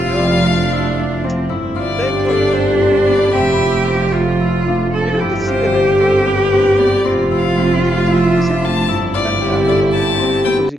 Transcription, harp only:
0, 0, Header, 1, 2, 480
1, 0, Start_track
1, 0, Tempo, 526316
1, 1372, Time_signature, 7, 3, 24, 8
1, 9752, End_track
2, 0, Start_track
2, 0, Title_t, "Harp"
2, 0, Program_c, 0, 46
2, 0, Note_on_c, 0, 60, 81
2, 0, Note_on_c, 0, 64, 65
2, 0, Note_on_c, 0, 67, 67
2, 0, Note_on_c, 0, 69, 66
2, 169, Note_off_c, 0, 60, 0
2, 173, Note_on_c, 0, 60, 67
2, 417, Note_on_c, 0, 65, 68
2, 472, Note_off_c, 0, 64, 0
2, 656, Note_on_c, 0, 64, 75
2, 710, Note_off_c, 0, 65, 0
2, 728, Note_off_c, 0, 69, 0
2, 895, Note_on_c, 0, 62, 70
2, 1121, Note_off_c, 0, 67, 0
2, 1125, Note_off_c, 0, 60, 0
2, 1129, Note_on_c, 0, 60, 65
2, 1358, Note_off_c, 0, 64, 0
2, 1361, Note_on_c, 0, 64, 82
2, 1602, Note_on_c, 0, 65, 74
2, 1657, Note_off_c, 0, 64, 0
2, 1840, Note_on_c, 0, 67, 71
2, 2084, Note_on_c, 0, 69, 71
2, 2317, Note_off_c, 0, 67, 0
2, 2320, Note_on_c, 0, 67, 72
2, 2562, Note_off_c, 0, 60, 0
2, 2565, Note_on_c, 0, 60, 69
2, 2806, Note_on_c, 0, 59, 69
2, 2861, Note_off_c, 0, 60, 0
2, 3048, Note_on_c, 0, 60, 90
2, 3103, Note_off_c, 0, 59, 0
2, 3288, Note_on_c, 0, 64, 70
2, 3342, Note_off_c, 0, 65, 0
2, 3447, Note_off_c, 0, 62, 0
2, 3525, Note_off_c, 0, 60, 0
2, 3528, Note_on_c, 0, 60, 74
2, 3767, Note_on_c, 0, 65, 66
2, 3822, Note_off_c, 0, 64, 0
2, 4013, Note_on_c, 0, 64, 72
2, 4068, Note_off_c, 0, 65, 0
2, 4087, Note_off_c, 0, 69, 0
2, 4257, Note_on_c, 0, 62, 69
2, 4467, Note_off_c, 0, 67, 0
2, 4496, Note_off_c, 0, 60, 0
2, 4499, Note_on_c, 0, 60, 62
2, 4745, Note_off_c, 0, 64, 0
2, 4748, Note_on_c, 0, 64, 82
2, 4988, Note_on_c, 0, 65, 64
2, 5042, Note_off_c, 0, 64, 0
2, 5235, Note_on_c, 0, 67, 66
2, 5470, Note_on_c, 0, 69, 71
2, 5708, Note_off_c, 0, 67, 0
2, 5712, Note_on_c, 0, 67, 78
2, 5948, Note_off_c, 0, 60, 0
2, 5952, Note_on_c, 0, 60, 68
2, 6192, Note_on_c, 0, 59, 67
2, 6246, Note_off_c, 0, 60, 0
2, 6429, Note_on_c, 0, 60, 85
2, 6483, Note_off_c, 0, 59, 0
2, 6667, Note_on_c, 0, 64, 71
2, 6721, Note_off_c, 0, 65, 0
2, 6810, Note_off_c, 0, 62, 0
2, 6907, Note_off_c, 0, 60, 0
2, 6911, Note_on_c, 0, 60, 75
2, 7151, Note_on_c, 0, 65, 69
2, 7206, Note_off_c, 0, 64, 0
2, 7389, Note_on_c, 0, 64, 80
2, 7444, Note_off_c, 0, 65, 0
2, 7473, Note_off_c, 0, 69, 0
2, 7627, Note_on_c, 0, 62, 73
2, 7857, Note_off_c, 0, 60, 0
2, 7859, Note_off_c, 0, 67, 0
2, 7860, Note_on_c, 0, 60, 69
2, 8095, Note_off_c, 0, 64, 0
2, 8099, Note_on_c, 0, 64, 93
2, 8335, Note_on_c, 0, 65, 70
2, 8390, Note_off_c, 0, 64, 0
2, 8581, Note_on_c, 0, 67, 76
2, 8820, Note_on_c, 0, 69, 77
2, 9058, Note_off_c, 0, 67, 0
2, 9061, Note_on_c, 0, 67, 77
2, 9292, Note_off_c, 0, 60, 0
2, 9295, Note_on_c, 0, 60, 70
2, 9537, Note_on_c, 0, 59, 70
2, 9592, Note_off_c, 0, 60, 0
2, 9752, Note_off_c, 0, 59, 0
2, 9752, Note_off_c, 0, 62, 0
2, 9752, Note_off_c, 0, 65, 0
2, 9752, Note_off_c, 0, 67, 0
2, 9752, Note_off_c, 0, 69, 0
2, 9752, End_track
0, 0, End_of_file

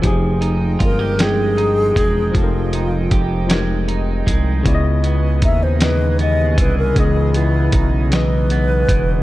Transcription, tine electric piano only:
0, 0, Header, 1, 2, 480
1, 0, Start_track
1, 0, Tempo, 769231
1, 25, Time_signature, 6, 3, 24, 8
1, 5753, End_track
2, 0, Start_track
2, 0, Title_t, "Tine electric piano"
2, 0, Program_c, 0, 4
2, 0, Control_c, 0, 64, 127
2, 10, Note_on_c, 0, 53, 90
2, 23, Note_on_c, 0, 63, 81
2, 32, Note_on_c, 0, 67, 79
2, 34, Control_c, 0, 64, 0
2, 45, Note_on_c, 0, 68, 99
2, 144, Control_c, 0, 64, 127
2, 682, Note_off_c, 0, 53, 0
2, 689, Note_off_c, 0, 63, 0
2, 693, Note_off_c, 0, 67, 0
2, 699, Note_off_c, 0, 68, 0
2, 731, Note_on_c, 0, 53, 58
2, 740, Note_on_c, 0, 63, 52
2, 751, Note_on_c, 0, 79, 58
2, 762, Note_on_c, 0, 70, 67
2, 1402, Note_off_c, 0, 53, 0
2, 1407, Note_off_c, 0, 63, 0
2, 1413, Note_off_c, 0, 79, 0
2, 1418, Note_off_c, 0, 70, 0
2, 1445, Note_on_c, 0, 53, 77
2, 1459, Note_on_c, 0, 63, 65
2, 1470, Note_on_c, 0, 67, 62
2, 1478, Note_on_c, 0, 69, 66
2, 1512, Note_off_c, 0, 69, 0
2, 1519, Note_on_c, 0, 70, 82
2, 2119, Note_off_c, 0, 53, 0
2, 2126, Note_off_c, 0, 63, 0
2, 2132, Note_off_c, 0, 67, 0
2, 2156, Note_off_c, 0, 70, 0
2, 2166, Note_on_c, 0, 53, 70
2, 2176, Note_on_c, 0, 63, 71
2, 2185, Note_on_c, 0, 67, 70
2, 2197, Note_on_c, 0, 70, 84
2, 2840, Note_off_c, 0, 53, 0
2, 2845, Note_off_c, 0, 63, 0
2, 2850, Note_off_c, 0, 67, 0
2, 2856, Note_off_c, 0, 70, 0
2, 2889, Note_on_c, 0, 49, 91
2, 2901, Note_on_c, 0, 59, 85
2, 2912, Note_on_c, 0, 64, 83
2, 2914, Control_c, 0, 64, 0
2, 2922, Note_on_c, 0, 74, 83
2, 2954, Note_off_c, 0, 74, 0
2, 2962, Note_on_c, 0, 75, 103
2, 3018, Control_c, 0, 64, 127
2, 3561, Note_off_c, 0, 49, 0
2, 3568, Note_off_c, 0, 59, 0
2, 3573, Note_off_c, 0, 64, 0
2, 3598, Note_off_c, 0, 75, 0
2, 3607, Note_on_c, 0, 49, 68
2, 3618, Note_on_c, 0, 59, 57
2, 3627, Note_on_c, 0, 63, 56
2, 3639, Note_on_c, 0, 75, 73
2, 4281, Note_off_c, 0, 49, 0
2, 4286, Note_off_c, 0, 59, 0
2, 4291, Note_off_c, 0, 63, 0
2, 4297, Note_off_c, 0, 75, 0
2, 4337, Note_on_c, 0, 49, 82
2, 4348, Note_on_c, 0, 59, 75
2, 4359, Note_on_c, 0, 63, 53
2, 4366, Note_on_c, 0, 75, 83
2, 4393, Note_off_c, 0, 63, 0
2, 4399, Note_on_c, 0, 52, 81
2, 5005, Note_off_c, 0, 49, 0
2, 5011, Note_off_c, 0, 59, 0
2, 5020, Note_off_c, 0, 75, 0
2, 5036, Note_off_c, 0, 52, 0
2, 5053, Note_on_c, 0, 49, 63
2, 5064, Note_on_c, 0, 59, 61
2, 5073, Note_on_c, 0, 52, 56
2, 5086, Note_on_c, 0, 75, 72
2, 5723, Note_off_c, 0, 49, 0
2, 5729, Note_off_c, 0, 59, 0
2, 5734, Note_off_c, 0, 52, 0
2, 5740, Note_off_c, 0, 75, 0
2, 5753, End_track
0, 0, End_of_file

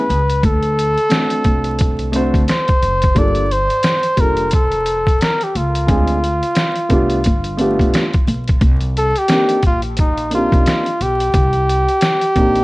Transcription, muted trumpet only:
0, 0, Header, 1, 2, 480
1, 0, Start_track
1, 0, Tempo, 681818
1, 306, Time_signature, 4, 2, 24, 8
1, 8897, End_track
2, 0, Start_track
2, 0, Title_t, "Muted trumpet"
2, 0, Program_c, 0, 59
2, 0, Note_on_c, 0, 71, 94
2, 311, Note_off_c, 0, 71, 0
2, 316, Note_on_c, 0, 69, 112
2, 1542, Note_off_c, 0, 69, 0
2, 1759, Note_on_c, 0, 72, 104
2, 2240, Note_on_c, 0, 74, 103
2, 2251, Note_off_c, 0, 72, 0
2, 2478, Note_on_c, 0, 72, 111
2, 2488, Note_off_c, 0, 74, 0
2, 2960, Note_on_c, 0, 70, 96
2, 2971, Note_off_c, 0, 72, 0
2, 3193, Note_off_c, 0, 70, 0
2, 3200, Note_on_c, 0, 69, 99
2, 3679, Note_on_c, 0, 70, 91
2, 3689, Note_off_c, 0, 69, 0
2, 3826, Note_on_c, 0, 67, 79
2, 3836, Note_off_c, 0, 70, 0
2, 3920, Note_on_c, 0, 65, 91
2, 3930, Note_off_c, 0, 67, 0
2, 5832, Note_off_c, 0, 65, 0
2, 6320, Note_on_c, 0, 69, 115
2, 6464, Note_on_c, 0, 67, 109
2, 6474, Note_off_c, 0, 69, 0
2, 6793, Note_off_c, 0, 67, 0
2, 6804, Note_on_c, 0, 65, 91
2, 6908, Note_off_c, 0, 65, 0
2, 7040, Note_on_c, 0, 63, 90
2, 7257, Note_off_c, 0, 63, 0
2, 7281, Note_on_c, 0, 65, 95
2, 7759, Note_on_c, 0, 67, 107
2, 7769, Note_off_c, 0, 65, 0
2, 8897, Note_off_c, 0, 67, 0
2, 8897, End_track
0, 0, End_of_file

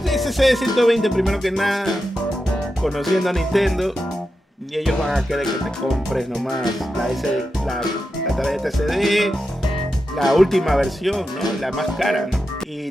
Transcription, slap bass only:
0, 0, Header, 1, 3, 480
1, 0, Start_track
1, 0, Tempo, 597610
1, 50, Time_signature, 4, 2, 24, 8
1, 10147, End_track
2, 0, Start_track
2, 0, Title_t, "Slap bass"
2, 0, Program_c, 0, 36
2, 52, Note_on_c, 0, 31, 107
2, 235, Note_off_c, 0, 31, 0
2, 291, Note_on_c, 0, 31, 80
2, 383, Note_off_c, 0, 31, 0
2, 891, Note_on_c, 0, 35, 83
2, 984, Note_off_c, 0, 35, 0
2, 1008, Note_on_c, 0, 38, 96
2, 1102, Note_off_c, 0, 38, 0
2, 1251, Note_on_c, 0, 43, 91
2, 1344, Note_off_c, 0, 43, 0
2, 1733, Note_on_c, 0, 31, 83
2, 1826, Note_off_c, 0, 31, 0
2, 1856, Note_on_c, 0, 30, 85
2, 1948, Note_off_c, 0, 30, 0
2, 1978, Note_on_c, 0, 31, 108
2, 2161, Note_off_c, 0, 31, 0
2, 2218, Note_on_c, 0, 31, 88
2, 2310, Note_off_c, 0, 31, 0
2, 2821, Note_on_c, 0, 35, 97
2, 2912, Note_off_c, 0, 35, 0
2, 2938, Note_on_c, 0, 38, 87
2, 3030, Note_off_c, 0, 38, 0
2, 3179, Note_on_c, 0, 41, 96
2, 3271, Note_off_c, 0, 41, 0
2, 3301, Note_on_c, 0, 41, 91
2, 3392, Note_off_c, 0, 41, 0
2, 3903, Note_on_c, 0, 36, 113
2, 4177, Note_off_c, 0, 36, 0
2, 4502, Note_on_c, 0, 34, 80
2, 4593, Note_off_c, 0, 34, 0
2, 4745, Note_on_c, 0, 38, 91
2, 4835, Note_off_c, 0, 38, 0
2, 4861, Note_on_c, 0, 36, 103
2, 4952, Note_off_c, 0, 36, 0
2, 5101, Note_on_c, 0, 48, 88
2, 5192, Note_off_c, 0, 48, 0
2, 5462, Note_on_c, 0, 38, 92
2, 5552, Note_off_c, 0, 38, 0
2, 5579, Note_on_c, 0, 34, 99
2, 5695, Note_off_c, 0, 34, 0
2, 5695, Note_on_c, 0, 35, 85
2, 5788, Note_off_c, 0, 35, 0
2, 6061, Note_on_c, 0, 36, 93
2, 6152, Note_off_c, 0, 36, 0
2, 6661, Note_on_c, 0, 34, 93
2, 6752, Note_off_c, 0, 34, 0
2, 6776, Note_on_c, 0, 36, 100
2, 6960, Note_off_c, 0, 36, 0
2, 7135, Note_on_c, 0, 40, 104
2, 7227, Note_off_c, 0, 40, 0
2, 7494, Note_on_c, 0, 36, 95
2, 7587, Note_off_c, 0, 36, 0
2, 7616, Note_on_c, 0, 28, 82
2, 7708, Note_off_c, 0, 28, 0
2, 7736, Note_on_c, 0, 29, 114
2, 8010, Note_off_c, 0, 29, 0
2, 8334, Note_on_c, 0, 29, 84
2, 8426, Note_off_c, 0, 29, 0
2, 8580, Note_on_c, 0, 33, 90
2, 8670, Note_off_c, 0, 33, 0
2, 8696, Note_on_c, 0, 31, 95
2, 8787, Note_off_c, 0, 31, 0
2, 8935, Note_on_c, 0, 41, 99
2, 9026, Note_off_c, 0, 41, 0
2, 9540, Note_on_c, 0, 33, 96
2, 9629, Note_off_c, 0, 33, 0
2, 9898, Note_on_c, 0, 29, 101
2, 9988, Note_off_c, 0, 29, 0
2, 10147, End_track
3, 0, Start_track
3, 0, Title_t, "Muted slap bass strokes"
3, 772, Note_on_c, 9, 29, 44
3, 852, Note_off_c, 9, 29, 0
3, 2700, Note_on_c, 9, 29, 47
3, 2781, Note_off_c, 9, 29, 0
3, 6541, Note_on_c, 9, 29, 48
3, 6622, Note_off_c, 9, 29, 0
3, 9418, Note_on_c, 9, 29, 55
3, 9498, Note_off_c, 9, 29, 0
3, 10147, End_track
0, 0, End_of_file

